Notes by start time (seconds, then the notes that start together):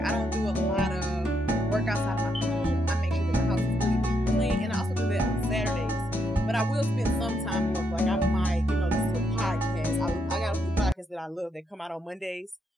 Already playing: D2
0.08 D3 F#3 A3 E4 F#4, high conga, low agogo, maracas
0.31 A3 E4 F#4, high conga, low agogo, maracas
0.54 D3 F#3 A3 E4 F#4 D5, high conga, low timbale, maracas
0.78 D2 A3 E4 F#4, high conga, low conga, low agogo, maracas
1.01 muted nylon-string guitar stroke, high conga, low agogo, maracas
1.24 A3 D4 E4 F#4, high conga
1.48 A1 D3 F#3 A3 E4 F#4, high conga, low timbale, low agogo, maracas
1.72 E4, high conga, maracas
1.94 E3 G3 C#4 E4, high conga, low agogo, maracas
2.18 G3 C#4 E4, high conga, low agogo, maracas
2.41 E3 G3 C#4 E4, high conga, low timbale, maracas
2.64 E2 G3 C#4 E4, high conga, low agogo, maracas
2.87 C#5, muted nylon-string guitar stroke, high conga, low agogo, maracas
3.10 G3 C#4 E4, high conga
3.33 B1 E3 G3 C#4 E4, high conga, low timbale, low agogo, maracas
3.57 A4, high conga, low agogo, maracas
3.79 B2 D3 A3 B3 F#4, high conga, low agogo, maracas
4.03 A3 B3 F#4, low agogo, maracas
4.26 B2 D3 A3 B3 F#4 D5, high conga, low timbale, maracas
4.49 F#2 A3 B3 F#4, high conga, low conga, low agogo, maracas
4.73 muted nylon-string guitar stroke, high conga, low conga, low agogo, maracas
4.96 A3 B3 D4 F#4, maracas
5.19 A1 B2 D3 A3 B3 F#4, high conga, low timbale, low agogo, maracas
5.43 E4, high conga, maracas
5.65 E3 G3 C#4 E4, high conga, low agogo, maracas
5.88 G3 C#4 E4, high conga, low agogo, maracas
6.11 E3 G3 C#4 E4, high conga, low timbale, maracas
6.35 A2 G3 C#4 E4, high conga, low agogo, maracas
6.59 C#5, muted nylon-string guitar stroke, low agogo, maracas
6.81 G3 C#4 E4, high conga, maracas
7.04 D2 E3 G3 C#4 E4, high conga, low timbale, low agogo, maracas
7.29 A4, high conga, low agogo, maracas
7.51 D3 F#3 A3 E4 F#4, high conga, low agogo, maracas
7.75 A3 E4 F#4, low agogo, maracas
7.97 D3 F#3 A3 E4 F#4 D5, high conga, low timbale, maracas
8.22 D2 A3 E4 F#4, high conga, low conga, low agogo, maracas
8.45 muted nylon-string guitar stroke, low agogo, maracas
8.68 A3 D4 E4 F#4, high conga
8.91 A1 D3 F#3 A3 E4 F#4, high conga, low timbale, low agogo, maracas
9.14 E4, high conga, maracas
9.38 E3 G3 C#4 E4, high conga, low agogo, maracas
9.61 G3 C#4 E4, low agogo, maracas
9.84 E3 G3 C#4 E4, high conga, low timbale, maracas
10.07 E2 G3 C#4 E4, high conga, low agogo, maracas
10.30 C#5, muted nylon-string guitar stroke, high conga, low agogo, maracas
10.53 G3 C#4 E4, high conga, maracas
10.77 B1 E3 G3 C#4 E4, high conga, low timbale, low agogo, maracas